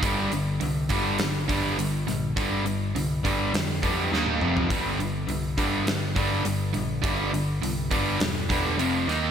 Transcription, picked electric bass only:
X:1
M:4/4
L:1/8
Q:1/4=103
K:Gm
V:1 name="Picked electric bass" clef=bass
G,,,2 C,, G,,, G,,,2 G,,, B,,, | G,,,2 C,, G,,, F,,2 E,, F,,, | G,,,2 C,, G,,, G,,,2 G,,, B,,, | G,,,2 C,, G,,, =E,,,2 F,,, _E,, |]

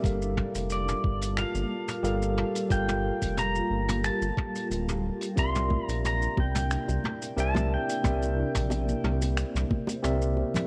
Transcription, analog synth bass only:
X:1
M:4/4
L:1/16
Q:"Swing 16ths" 1/4=90
K:Gdor
V:1 name="Analog synth bass" clef=bass
G,,,2 z F,,,2 z G,,,2 z G,,, z2 G,,,2 z2 | G,,,2 z F,,,2 z G,,,2 z G,,, z2 D,,,2 z2 | C,,2 z B,,,2 z C,,2 z C,, z2 C,,2 z2 | C,,2 z B,,,2 z C,,2 z C,, z2 C,,2 z2 |]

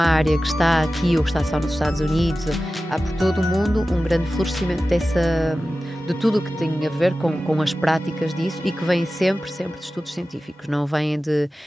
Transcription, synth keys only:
X:1
M:4/4
L:1/8
Q:1/4=133
K:Bm
V:1 name="Synth keys"
B, B, D B, B, B, d2 | G, G, F G, G, G, f2 | B, B, D B, B, B, d2 | z8 |
z8 | z8 |]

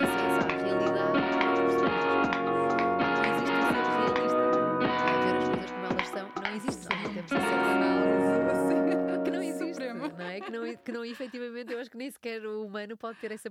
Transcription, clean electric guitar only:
X:1
M:4/4
L:1/8
Q:"Swing 16ths" 1/4=131
K:Ebm
V:1 name="Clean electric guitar"
[DFGB]4- [DFGB] [DFGB]3 | [DFAB]4- [DFAB] [DFAB]2 [DFAB] | [=B,^D^F=B]4- [B,DFB] [B,DFB]3 | z8 |
[DFGB]8- | [DFGB]8 |]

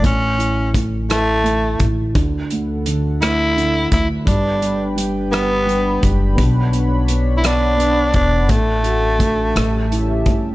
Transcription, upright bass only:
X:1
M:6/8
L:1/8
Q:3/8=57
K:D
V:1 name="Upright bass" clef=bass
A,,,4- A,,, A,,, | D,,4- D,, D,, | G,,,4- G,,, F,,, | B,,,4- B,,, E,,, |
A,,,3 A,,,2 G,,, |]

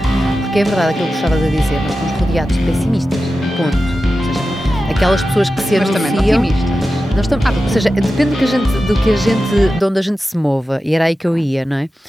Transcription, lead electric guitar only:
X:1
M:4/4
L:1/16
Q:1/4=98
K:Fmix
V:1 name="Lead electric guitar"
G12- G2 z2 | z6 g2 f3 c c2 G2- | G12- G2 z2 | z6 e2 d3 c c2 G2 |]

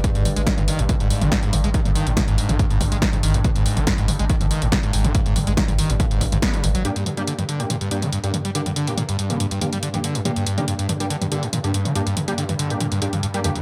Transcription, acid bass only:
X:1
M:4/4
L:1/16
Q:1/4=141
K:Gm
V:1 name="Acid bass" clef=bass
_A,, A,, A,, _A, E, A,, E, A,, _C, A,, A,, E, A,, A,, A,, A, | E, _A,, E, A,, _C, A,, A,, E, A,, A,, A,, _A, E, A,, E, A,, | _C, _A,, A,, E, A,, A,, A,, _A, E, A,, E, A,, C, A,, A,, E, | _A,, A,, A,, _A, E, A,, E, A,, _C, A,, _A,,, A,, _C ^C, ^F,, ^F, |
G,, G,, G,, G, D, G,, D, G,, B,, G,, G,, D, G,, G,, G,, G, | D, G,, D, G,, B,, G,, G,, D, G,, G,, G,, G, D, G,, D, G,, | B,, G,, G,, D, G,, G,, G,, G, D, G,, D, G,, B,, G,, G,, D, | G,, G,, G,, G, D, G,, D, G,, B,, G,, G,, G,, G,, G, F,, F,, |]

